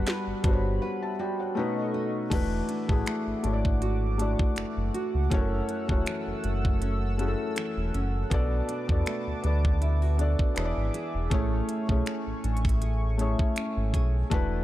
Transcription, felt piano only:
0.00 0.31 G3 loud
0.00 0.31 B3 loud
0.00 0.32 D4 loud
0.00 0.32 F#4 loud
0.00 0.33 B4 loud
0.42 1.10 G3 medium
0.42 1.10 B3 medium
0.42 1.11 D4 medium
0.42 1.11 F#4 medium
0.46 0.52 C5 medium
0.53 0.81 C#5 medium
0.82 1.01 C#5 medium
0.82 1.01 F#5 medium
1.02 1.19 E5 medium
1.02 1.19 A5 medium
1.20 1.39 D5 medium
1.20 1.39 G5 medium
1.40 1.76 C#5 medium
1.40 1.75 F#5 medium
1.55 2.22 A3 medium
1.55 2.23 C#4 medium
1.55 2.23 D#4 medium
1.55 2.24 F#4 medium
1.59 2.24 B4 medium
2.30 2.81 A3 loud
2.30 2.82 D4 medium
2.30 2.82 E4 medium
2.30 2.83 F#4 medium
2.34 2.83 B4 loud
2.88 3.37 A3 medium
2.88 3.37 D4 medium
2.88 3.38 E4 medium
2.88 3.39 F#4 medium
2.92 3.39 G#4 medium
3.43 4.10 A3 medium
3.43 4.10 D4 medium
3.43 4.11 E4 medium
3.43 4.11 F#4 medium
3.43 3.52 C#5 medium
3.53 4.15 D5 medium
4.18 5.18 A3 medium
4.18 5.19 D4 medium
4.18 5.19 E4 medium
4.18 5.20 F#4 medium
4.22 5.20 D5 medium
5.30 5.81 A3 loud
5.30 5.82 C#4 loud
5.30 5.82 E4 medium
5.30 5.83 F#4 loud
5.34 5.83 C#5 loud
5.88 7.03 A3 medium
5.88 7.04 C#4 medium
5.88 7.04 E4 medium
5.88 7.05 F#4 medium
5.92 7.06 C#5 medium
7.17 8.18 A3 medium
7.17 8.19 C#4 medium
7.17 8.19 E4 medium
7.17 8.20 F#4 medium
7.22 7.27 G#4 medium
7.28 8.23 A4 medium
8.30 8.81 B3 loud
8.30 8.82 D4 loud
8.30 8.82 F#4 medium
8.30 8.83 A4 medium
8.34 8.83 D5 loud
8.88 9.37 B3 medium
8.88 9.37 D4 medium
8.88 9.38 F#4 medium
8.88 9.38 A4 medium
8.92 9.39 D5 medium
9.43 10.10 B3 medium
9.43 10.10 D4 medium
9.43 10.11 F#4 medium
9.43 10.11 A4 medium
9.47 10.12 D5 medium
10.17 10.53 B3 medium
10.17 10.54 D4 medium
10.17 10.57 F#4 medium
10.17 10.57 A4 medium
10.21 10.58 D5 medium
10.55 11.22 B3 medium
10.55 11.23 D4 medium
10.55 11.23 E4 medium
10.55 11.24 G#4 medium
10.59 10.65 C#5 medium
10.65 11.27 D5 loud
11.30 11.81 A3 loud
11.30 11.81 C#4 medium
11.30 11.82 E4 loud
11.30 11.83 G#4 medium
11.34 11.83 C#5 loud
11.88 13.04 A3 medium
11.88 13.04 C#4 medium
11.88 13.05 E4 medium
11.88 13.05 G#4 medium
11.92 13.06 C#5 medium
13.18 14.18 A3 medium
13.18 14.19 C#4 medium
13.18 14.19 E4 medium
13.18 14.20 G#4 medium
13.22 14.20 C#5 medium
14.30 14.63 A3 loud
14.30 14.63 D4 loud
14.30 14.63 E4 medium
14.30 14.63 F#4 medium
14.30 14.63 B4 loud

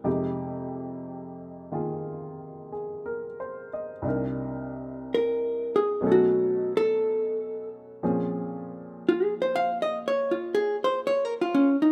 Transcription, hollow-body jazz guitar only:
5.14 5.74 A#4 medium
5.76 6.05 G#4 medium
6.12 6.72 F#4 medium
6.77 7.68 A4 medium
9.09 9.24 F4 medium
9.24 9.34 G#4 medium
9.42 9.70 C5 medium
9.56 9.77 F5 loud
9.82 9.98 D#5 medium
10.08 10.36 C#5 medium
10.31 10.64 F4 medium
10.55 10.76 G#4 medium
10.84 10.99 C5 medium
11.07 11.25 C#5 loud
11.25 11.33 A#4 medium
11.41 11.69 F4 medium
11.55 11.75 C#4 medium
11.82 11.92 D#4 medium

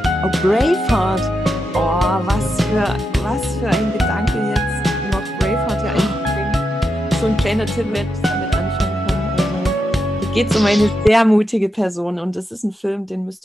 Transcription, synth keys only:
0.06 0.92 F#5 loud
0.90 1.47 D#5 loud
1.46 1.58 C#5 medium
1.75 2.03 C5 medium
2.03 2.83 D#5 medium
3.73 4.01 E5 medium
4.01 4.58 F#5 loud
4.56 5.43 G#5 loud
5.42 5.97 E5 loud
5.98 6.27 E5 medium
6.25 6.54 G#5 loud
6.54 7.35 E5 medium
8.24 8.53 F#5 loud
8.53 8.79 E5 loud
8.80 9.39 E5 loud
9.39 9.51 D5 medium
9.66 11.08 C#5 medium

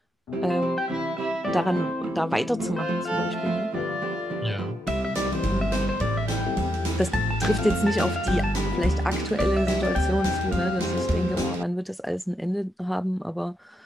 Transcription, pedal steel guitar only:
0.50 0.77 C5 medium
0.78 0.88 G5 medium
0.88 1.16 E5 medium
1.17 1.47 E5 medium
1.45 1.63 D5 medium
1.62 2.00 C5 medium
2.76 3.06 C5 medium
3.05 3.33 F5 medium
3.33 3.74 E5 medium
3.74 4.55 D5 medium
4.88 5.03 E5 medium
5.05 5.15 E5 medium
5.16 5.33 D5 medium
5.33 5.59 C5 medium
5.61 5.73 E5 medium
5.72 5.88 C5 medium
5.89 6.01 C5 medium
6.01 6.16 D5 medium
6.17 6.28 E5 medium
6.28 6.85 G5 medium
7.13 7.29 A5 medium
7.31 7.41 A5 medium
7.42 7.59 G5 medium
7.58 7.87 F5 medium
7.87 7.98 A5 medium
7.99 8.14 F5 medium
8.16 8.27 F5 medium
8.28 8.43 G5 medium
8.44 8.55 A5 medium
8.55 9.11 B5 medium
9.39 9.56 D5 medium
9.57 9.66 E5 medium
9.67 9.83 E5 medium
9.83 9.96 D5 medium
9.95 10.11 G5 loud
10.12 10.51 G5 loud
10.52 10.78 F5 medium
10.80 11.50 C5 medium

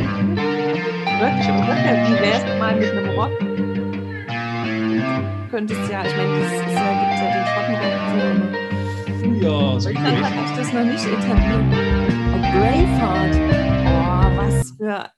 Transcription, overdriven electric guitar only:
0.03 0.19 G2 loud
0.21 0.39 G2 medium
0.38 0.72 D3 medium
0.74 1.08 F3 loud
1.09 1.61 G2 medium
1.62 2.14 A#2 medium
2.16 2.68 G2 loud
2.69 2.97 G2 medium
3.04 3.32 G2 medium
3.40 3.56 G2 medium
3.57 3.74 G2 medium
3.75 3.92 G2 medium
3.93 4.21 G2 medium
4.28 4.62 A#2 medium
4.64 4.98 A2 loud
4.99 5.15 C3 medium
5.16 5.45 G2 medium
5.70 5.86 G2 loud
5.87 6.05 G2 medium
6.05 6.40 D3 medium
6.40 6.75 F3 loud
6.76 7.28 G2 loud
7.29 7.81 A#2 loud
7.81 8.34 G2 loud
8.36 8.64 G2 medium
8.71 8.99 G2 medium
9.07 9.23 G2 medium
9.24 9.41 G2 medium
9.42 9.59 G2 medium
9.60 9.89 G2 medium
9.95 10.12 D3 medium
10.14 10.31 G2 medium
10.31 10.66 D3 loud
10.68 11.02 A2 medium
11.03 11.37 G2 loud
11.38 11.55 C3 loud
11.56 11.74 C3 medium
11.74 12.08 G3 medium
12.09 12.43 A#3 loud
12.44 12.97 C3 loud
12.98 13.51 D#3 loud
13.51 14.04 C3 loud
14.06 14.34 C3 medium
14.41 14.62 C3 medium

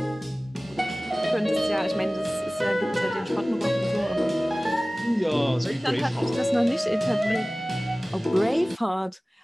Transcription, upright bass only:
0.00 0.19 C2 medium
0.21 0.53 C2 medium
0.55 0.89 C#2 medium
0.89 1.22 D#2 medium
1.23 1.56 E2 medium
1.57 1.90 D2 medium
1.91 2.25 C#2 medium
2.25 2.58 F#1 medium
2.60 2.93 G#1 medium
2.93 3.05 A#1 medium
3.05 3.15 G#1 medium
3.16 3.27 F#1 medium
3.28 3.61 C#2 medium
3.62 3.94 B1 medium
3.95 4.28 C#2 medium
4.29 4.62 D#2 medium
4.62 4.96 F#2 medium
4.97 5.30 G#2 medium
5.31 5.64 B2 medium
5.64 5.98 C#3 medium
5.98 6.31 B2 medium
6.32 6.66 A2 medium
6.66 6.99 F#2 medium
7.01 7.34 C#2 medium
7.34 7.67 E2 medium
7.69 8.02 B1 loud
8.03 8.36 A1 medium
8.36 8.69 G#1 medium
8.71 8.77 F#1 medium

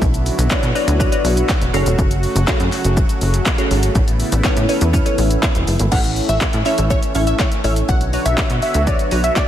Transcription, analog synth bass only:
0.02 0.30 B1 loud
0.38 0.48 B1 medium
0.63 0.72 B2 loud
0.88 1.06 D2 loud
1.25 1.43 B1 medium
1.61 1.71 E1 medium
1.74 1.83 F#1 loud
1.86 1.96 E1 medium
1.99 2.27 F#1 loud
2.36 2.45 F#1 loud
2.48 2.53 F#2 soft
2.60 2.70 F#2 loud
2.85 3.03 F#1 medium
3.22 3.40 F#1 medium
3.71 3.90 G#1 medium
3.95 4.23 A1 loud
4.32 4.42 A1 loud
4.57 4.66 A2 loud
4.82 5.00 E2 medium
5.18 5.37 A1 loud
5.55 5.65 E1 loud
5.68 5.77 F#1 medium
5.80 5.89 G#1 medium
5.92 6.20 A1 loud
6.29 6.38 A1 medium
6.54 6.63 A2 loud
6.78 6.97 A1 medium
7.15 7.34 A1 medium
7.64 7.83 A1 loud
7.89 8.17 B1 loud
8.26 8.35 B1 medium
8.50 8.60 B2 medium
8.75 8.94 D2 loud
9.12 9.31 B1 medium

